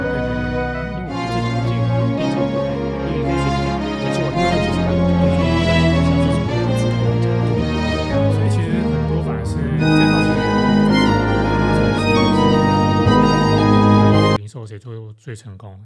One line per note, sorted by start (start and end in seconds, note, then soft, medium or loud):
0.00 0.92 B1 soft
0.00 0.82 D#3 soft
0.00 0.92 B3 soft
0.00 0.92 B3 medium
0.00 0.91 B4 soft
0.00 0.92 B4 soft
0.00 0.90 B4 soft
0.00 0.90 D#5 soft
0.00 0.42 D#5 soft
0.00 0.88 F#5 medium
0.00 0.89 F#5 soft
0.57 0.73 F#5 soft
0.74 0.82 E5 soft
0.93 1.10 F#5 soft
1.10 2.15 A#1 soft
1.10 2.15 A#2 medium
1.10 1.27 F3 soft
1.10 1.26 C#4 soft
1.10 1.61 F4 medium
1.10 1.60 F5 medium
1.27 1.46 A#3 soft
1.27 1.46 F4 soft
1.46 1.64 F3 soft
1.46 1.64 C#4 soft
1.64 1.82 A#3 soft
1.64 2.19 C#4 medium
1.64 1.82 F4 soft
1.64 2.18 C#5 medium
1.82 1.99 F3 soft
1.82 1.99 C#4 soft
2.00 2.18 A#3 soft
2.00 2.18 F4 soft
2.18 4.32 C#2 medium
2.18 4.32 C#3 medium
2.18 2.35 F3 soft
2.18 2.35 C#4 soft
2.18 2.36 D#4 medium
2.18 2.36 D#5 medium
2.36 2.55 A#3 soft
2.36 2.73 C#4 medium
2.36 2.55 F4 soft
2.36 2.72 C#5 medium
2.54 2.73 F3 soft
2.54 2.73 C#4 soft
2.72 2.91 A#3 soft
2.72 3.27 A#3 medium
2.72 2.91 F4 soft
2.72 3.27 A#4 medium
2.91 3.08 F3 soft
2.91 3.08 C#4 soft
3.09 3.27 A#3 soft
3.09 3.27 F4 soft
3.26 3.44 F3 medium
3.26 3.44 C#4 medium
3.26 3.81 F4 medium
3.26 3.80 F5 medium
3.45 3.64 G#3 soft
3.45 3.64 F4 medium
3.62 3.81 F3 soft
3.62 3.81 C#4 soft
3.80 4.00 G#3 soft
3.80 4.34 D#4 medium
3.80 4.00 F4 soft
3.80 4.34 D#5 medium
3.99 4.16 F3 soft
3.99 4.16 C#4 soft
4.17 4.35 G#3 soft
4.17 4.35 F4 soft
4.34 5.41 F1 medium
4.34 5.41 F2 medium
4.34 4.52 F3 medium
4.34 4.52 C#4 medium
4.34 4.53 F4 medium
4.34 4.52 F5 loud
4.52 4.71 G#3 medium
4.52 4.88 D#4 medium
4.52 4.71 F4 medium
4.52 4.88 D#5 medium
4.71 4.89 F3 medium
4.71 4.89 C#4 medium
4.87 5.07 G#3 medium
4.87 5.43 C#4 medium
4.87 5.07 F4 medium
4.87 5.41 C#5 medium
5.06 5.23 F3 medium
5.06 5.24 C#4 medium
5.25 5.43 G#3 soft
5.25 5.43 F4 soft
5.41 6.50 E1 medium
5.41 6.50 E2 medium
5.41 5.59 E3 medium
5.41 5.59 B3 medium
5.41 5.96 E4 medium
5.41 5.95 E5 loud
5.61 5.79 G#3 medium
5.61 5.78 E4 medium
5.78 5.96 E3 medium
5.78 5.96 B3 medium
5.95 6.14 G#3 medium
5.95 6.49 C#4 medium
5.95 6.14 E4 medium
5.95 6.49 C#5 medium
6.14 6.31 E3 medium
6.14 6.31 B3 medium
6.32 6.50 G#3 soft
6.32 6.50 E4 soft
6.49 7.56 A#1 medium
6.49 7.55 A#2 medium
6.49 6.66 F3 medium
6.49 6.66 A#3 medium
6.49 6.68 D4 medium
6.49 6.67 D5 medium
6.67 6.86 G#3 medium
6.67 7.03 C4 medium
6.67 6.86 D4 medium
6.67 7.03 C5 medium
6.85 7.03 F3 medium
6.85 7.03 A#3 soft
7.03 7.21 G#3 soft
7.03 7.57 A#3 medium
7.03 7.21 D4 soft
7.03 7.58 A#4 medium
7.21 7.38 F3 soft
7.21 7.38 A#3 soft
7.39 7.57 G#3 soft
7.39 7.57 D4 soft
7.57 8.12 D#2 medium
7.57 7.74 D#3 medium
7.57 8.08 D#3 medium
7.57 7.74 A#3 medium
7.57 8.11 D#4 medium
7.57 8.12 D#5 loud
7.76 7.94 G3 medium
7.76 7.94 D#4 medium
7.94 8.12 D#3 soft
7.94 8.12 A#3 medium
8.12 8.68 G#1 medium
8.12 8.69 G#2 medium
8.12 8.29 G#3 soft
8.12 8.31 C#4 medium
8.12 8.31 C#5 medium
8.30 8.49 D#3 soft
8.30 8.49 B3 soft
8.30 8.68 B3 medium
8.30 8.68 B4 medium
8.49 8.67 G#3 soft
8.67 9.61 D#2 soft
8.67 9.20 D#2 soft
8.67 9.21 D#3 medium
8.67 8.86 G#3 soft
8.67 9.23 A#3 medium
8.67 9.23 A#4 medium
8.86 9.06 D#3 soft
8.86 9.06 A#3 soft
9.05 9.24 G#3 soft
9.24 9.33 D#2 medium
9.24 9.42 G3 soft
9.40 9.51 G2 medium
9.40 9.47 D#3 soft
9.40 9.62 D#3 soft
9.40 9.62 A#3 soft
9.48 9.54 D#3 soft
9.55 9.62 D#3 soft
9.62 9.81 D#2 soft
9.62 9.70 D#3 medium
9.62 9.81 G3 soft
9.71 9.78 D#3 medium
9.79 12.00 G#1 medium
9.79 11.94 G#1 medium
9.79 11.94 G#2 medium
9.79 10.32 D#3 medium
9.79 10.85 B3 medium
9.79 10.86 D#4 medium
9.79 10.32 D#4 medium
9.79 10.85 G#4 medium
9.79 10.31 B4 medium
9.79 10.85 D#5 medium
9.79 10.31 G#5 medium
9.79 10.31 D#6 medium
10.35 10.91 D#3 medium
10.35 10.89 B3 medium
10.35 10.89 D#4 medium
10.35 10.89 B4 medium
10.35 10.92 G#5 medium
10.35 10.88 B5 medium
10.89 11.43 F3 medium
10.89 13.02 A#3 medium
10.89 11.08 C4 medium
10.89 11.43 D4 medium
10.89 11.94 F4 medium
10.89 11.43 A#4 medium
10.89 13.02 A#4 medium
10.89 11.94 D5 medium
10.89 11.43 A#5 medium
10.89 11.07 C6 loud
11.07 11.26 A#3 medium
11.07 11.26 A#5 medium
11.25 11.44 G3 medium
11.25 11.43 G5 medium
11.43 12.00 F3 medium
11.43 11.98 G#3 medium
11.43 11.97 D4 medium
11.43 12.00 A#4 medium
11.43 11.98 G#5 medium
11.43 11.97 A#5 medium
11.97 13.05 G1 medium
11.97 13.06 G1 medium
11.97 13.06 G2 medium
11.97 12.52 D#3 medium
11.97 14.09 D#4 medium
11.97 12.16 D#4 medium
11.97 12.52 D#4 medium
11.97 14.09 D#5 medium
11.97 12.53 D#5 medium
11.97 12.51 A#5 medium
11.97 12.16 D#6 loud
12.16 12.24 C#4 medium
12.16 12.34 C#6 loud
12.34 12.53 B3 medium
12.34 12.52 B5 medium
12.52 13.05 D#3 medium
12.52 13.07 A#3 medium
12.52 13.06 D#4 medium
12.52 13.05 D#5 medium
12.52 13.05 A#5 medium
12.52 13.06 A#5 medium
13.06 14.36 G#1 medium
13.06 13.56 G#2 medium
13.06 14.36 G#2 medium
13.06 13.59 D#3 medium
13.06 14.09 B3 medium
13.06 13.24 B3 medium
13.06 13.59 D#4 medium
13.06 14.36 G#4 medium
13.06 13.58 D#5 medium
13.06 13.58 B5 medium
13.06 13.14 B5 loud
13.24 13.60 A#3 medium
13.24 13.59 A#5 loud
13.58 14.12 D#3 medium
13.58 14.13 G#3 medium
13.58 14.13 D#4 medium
13.58 14.12 D#5 medium
13.58 14.13 G#5 medium
13.58 14.12 B5 medium
14.12 14.36 G#2 medium
14.12 14.36 D#3 medium
14.12 14.36 C4 medium
14.12 14.36 D#4 medium
14.12 14.36 D#5 medium
14.12 14.36 C6 loud
14.12 14.36 C6 medium